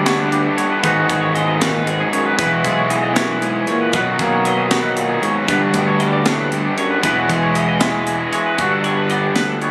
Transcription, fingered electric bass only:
0.00 0.47 D2 medium
0.84 1.07 G#1 medium
1.10 2.02 G#1 medium
2.39 2.62 E1 medium
2.65 3.57 B1 medium
3.94 4.17 B1 loud
4.19 5.12 B1 medium
5.49 5.72 G1 medium
5.74 6.67 D2 medium
7.04 7.27 E1 loud
7.29 8.22 E1 medium
8.59 9.28 G1 medium
9.37 9.70 D2 medium

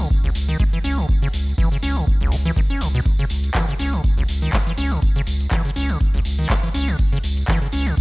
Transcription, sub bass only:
0.24 0.33 G#1 medium
0.35 0.55 C#2 medium
0.84 1.04 C#2 medium
1.33 1.54 C#2 loud
1.83 2.03 C#2 medium
2.21 2.30 G#1 medium
2.32 2.52 C#2 medium
2.81 3.01 C#2 medium
3.30 3.50 C#2 loud
3.79 3.99 C#2 medium
4.17 4.26 G#1 medium
4.29 4.49 C#2 medium
4.78 4.98 C#2 medium
5.27 5.47 C#2 loud
5.76 5.96 C#2 medium
6.14 6.23 G#1 medium
6.25 6.45 C#2 medium
6.74 6.95 C#2 medium
7.24 7.44 C#2 loud
7.73 7.93 C#2 medium

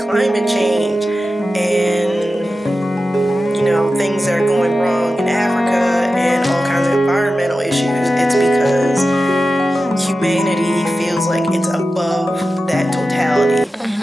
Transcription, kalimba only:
0.00 0.12 D#5 soft
0.00 0.12 E5 medium
0.12 0.44 G#3 medium
0.12 0.59 G#4 medium
0.29 0.76 G#5 soft
0.44 0.74 D#5 medium
0.61 0.92 D#4 medium
0.61 0.91 G#4 soft
0.76 1.24 D#5 soft
0.92 1.39 G#4 soft
1.07 1.39 D#4 medium
1.24 1.71 E5 medium
1.39 1.71 G#3 medium
1.71 2.19 G#4 medium
1.87 2.19 D#4 medium
2.19 2.66 A#4 soft
2.34 2.66 B4 medium
2.65 3.46 C#3 medium
2.65 2.97 C#4 medium
2.65 3.13 C#5 medium
2.82 3.29 C#6 soft
2.97 3.28 G#5 medium
3.14 3.46 G#4 medium
3.14 3.45 C#5 medium
3.29 3.77 G#5 medium
3.46 3.92 C#5 medium
3.60 4.14 C#3 medium
3.60 3.92 G#4 medium
3.77 4.24 A#5 medium
3.92 4.24 C#4 medium
4.23 4.51 C#3 medium
4.23 4.72 C#5 medium
4.40 4.72 G#4 medium
4.40 4.87 G#5 medium
4.72 5.19 D#5 medium
4.87 5.19 E5 medium
5.18 5.99 F#3 medium
5.18 5.50 F#4 medium
5.18 5.65 F#5 medium
5.34 5.81 F#6 soft
5.49 5.80 C#6 medium
5.66 5.98 C#5 medium
5.66 5.96 F#5 medium
5.81 6.30 C#6 medium
5.98 6.45 F#5 medium
6.13 6.40 F#3 medium
6.13 6.45 C#5 medium
6.30 6.61 D#6 medium
6.45 6.72 C#3 medium
6.45 6.77 C#4 medium
6.76 7.03 C#3 medium
6.76 7.25 C#5 medium
6.92 7.25 G#4 medium
6.92 7.39 G#5 medium
7.25 7.72 D#5 medium
7.40 7.71 E5 medium
7.71 8.51 C#3 medium
7.71 8.03 C#4 medium
7.88 8.34 G#5 medium
8.19 8.66 F#5 medium
8.34 8.66 G#4 medium
8.34 8.82 E5 medium
8.65 8.92 C#3 medium
8.65 9.13 G#5 medium
8.82 8.97 C#4 medium
8.82 9.14 C#5 medium
8.97 9.77 F#3 loud
9.13 9.60 D#6 medium
9.28 9.60 F#4 medium
9.59 10.08 F#5 medium
9.75 10.07 C#5 medium
9.75 10.22 D#6 medium
9.91 10.18 F#3 loud
10.07 10.39 C#6 medium
10.22 11.02 E3 medium
10.22 10.54 E4 medium
10.38 10.85 B5 medium
10.70 11.17 A#5 medium
10.85 11.17 B4 medium
10.85 11.33 G#5 medium
11.16 11.43 E3 medium
11.16 11.65 B5 medium
11.33 11.48 E4 medium
11.33 11.65 E5 medium
11.48 12.27 F#3 loud
11.64 12.10 D#6 medium
11.79 12.11 F#4 medium
12.11 12.58 F#5 medium
12.27 12.59 C#5 medium
12.27 12.73 D#6 medium
12.41 12.68 F#3 loud
12.58 12.90 C#6 medium
12.73 13.52 C#3 medium
12.73 13.05 C#4 medium
12.89 13.36 G#5 medium
13.21 13.64 F#5 medium
13.36 13.64 G#4 medium
13.36 13.64 E5 medium

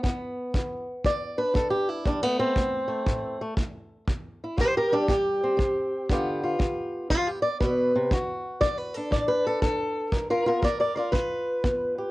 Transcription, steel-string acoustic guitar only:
0.03 0.51 G2 medium
0.03 2.04 B3 soft
0.54 1.02 D3 medium
1.04 1.52 D3 medium
1.04 1.39 D5 medium
1.38 2.04 D4 soft
1.38 1.55 B4 medium
1.54 2.02 D3 medium
1.54 1.70 A4 medium
1.70 1.89 G4 medium
1.89 2.06 E4 medium
2.06 2.53 D3 medium
2.06 2.23 G3 soft
2.06 2.22 D4 medium
2.23 2.56 A3 soft
2.23 2.39 B3 loud
2.39 3.40 C4 loud
2.57 2.87 A3 medium
2.88 3.39 A3 soft
3.06 3.54 A2 medium
3.41 3.56 A3 soft
3.57 4.04 A3 medium
4.08 4.55 C3 medium
4.44 4.60 E4 soft
4.57 4.91 G3 medium
4.57 4.76 G4 medium
4.57 4.76 C5 loud
4.77 4.92 G4 medium
4.77 4.93 A#4 medium
4.92 5.56 G3 medium
4.92 5.09 D4 medium
4.92 5.08 G4 medium
5.09 5.56 C3 medium
5.09 6.10 G4 loud
5.43 6.08 C4 soft
5.57 6.05 G3 medium
6.10 6.57 G2 medium
6.10 6.58 D3 medium
6.10 8.10 B3 soft
6.10 6.42 F4 medium
6.10 7.25 G4 medium
6.43 7.09 F4 soft
6.59 7.06 D3 medium
7.10 7.58 D3 medium
7.10 7.27 F4 loud
7.27 7.42 G4 loud
7.42 7.60 D5 medium
7.60 7.94 B2 medium
7.60 8.11 B4 medium
7.95 8.12 C3 medium
8.12 8.59 D3 medium
8.12 8.94 F#4 medium
8.61 8.95 D4 medium
8.61 8.78 D5 loud
8.78 8.95 B4 medium
8.94 9.62 D4 medium
8.94 9.12 A4 loud
9.11 9.59 A2 medium
9.11 9.28 D5 medium
9.28 9.45 B4 loud
9.47 9.61 A4 loud
9.62 10.12 D4 medium
9.62 10.13 A4 loud
10.12 10.60 G3 medium
10.12 10.29 F4 medium
10.12 10.29 A#4 medium
10.30 10.45 F4 medium
10.30 10.46 A#4 medium
10.46 10.63 B3 soft
10.46 10.63 F4 medium
10.46 10.61 A#4 medium
10.62 11.11 B3 medium
10.62 10.79 A#4 medium
10.62 10.79 D5 medium
10.80 10.94 A#4 medium
10.80 10.96 D5 medium
10.96 12.11 F4 soft
10.96 11.13 A#4 medium
10.96 11.11 D5 medium
11.12 11.61 D3 medium
11.12 12.11 B4 loud
11.64 12.11 B3 medium
11.98 12.11 G4 soft

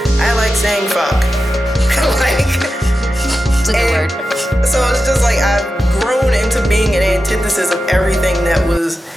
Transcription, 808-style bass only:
0.05 0.67 A#1 loud
1.12 1.73 A#1 loud
1.75 2.20 A#1 loud
2.18 2.30 C2 medium
2.29 2.39 A#1 loud
2.39 2.60 F2 loud
2.82 3.43 A#1 loud
3.46 3.90 A#1 loud
3.88 4.08 F2 loud
4.52 5.13 A#1 loud
5.16 5.57 A#1 loud
5.80 6.00 A#1 loud
6.22 6.63 A#1 loud
6.65 6.85 A#1 loud
6.86 7.47 G#1 loud
7.93 8.54 G#1 loud
8.56 8.77 G#1 loud

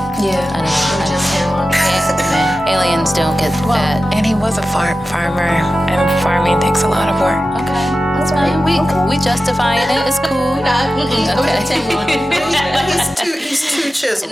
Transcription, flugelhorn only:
0.60 0.87 B4 medium
0.85 1.34 C#5 medium
1.35 1.61 D5 medium
1.60 2.32 E5 loud
2.33 2.59 F#5 loud
2.58 3.09 E5 loud
3.07 3.55 B4 medium
5.49 5.72 E4 medium
5.73 5.96 E4 medium
5.97 6.20 C#5 loud
6.21 6.47 B4 medium
6.46 6.96 A4 loud
6.94 7.43 E4 medium
7.43 9.36 F#4 loud
9.88 10.58 C#5 loud
10.61 10.85 B4 medium
10.86 11.09 A4 medium
11.11 11.22 A4 medium
11.35 11.86 B4 medium
11.85 12.35 A4 medium
12.34 13.15 F#4 medium

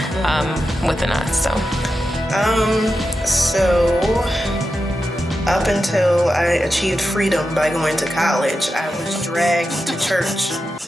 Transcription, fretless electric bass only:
0.28 0.44 B1 loud
0.57 0.90 E1 loud
0.99 1.18 E1 medium
1.27 1.62 E1 loud
1.73 2.06 E1 medium
2.14 2.24 E1 loud
2.59 2.75 B1 medium
2.88 3.21 E1 loud
3.29 3.48 E1 medium
3.58 3.93 E1 loud
4.03 4.37 E1 medium
4.45 4.55 E1 loud
4.90 5.06 B1 loud
5.19 5.52 E2 medium
5.60 5.70 E1 loud

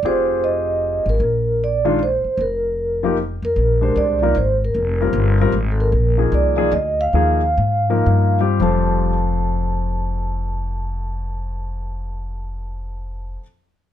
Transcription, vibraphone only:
0.06 0.45 C5 medium
0.44 1.04 D#5 medium
1.09 1.63 A#4 medium
1.64 2.02 D5 medium
2.03 2.42 C5 medium
2.41 3.14 A#4 medium
3.45 3.98 A#4 medium
3.97 4.37 D5 medium
4.37 4.48 C5 medium
4.65 4.99 A#4 medium
5.72 5.79 A4 medium
5.80 6.29 A#4 medium
6.34 6.74 D5 medium
6.73 7.00 D#5 medium
7.01 8.38 F5 medium
8.62 13.38 A5 medium

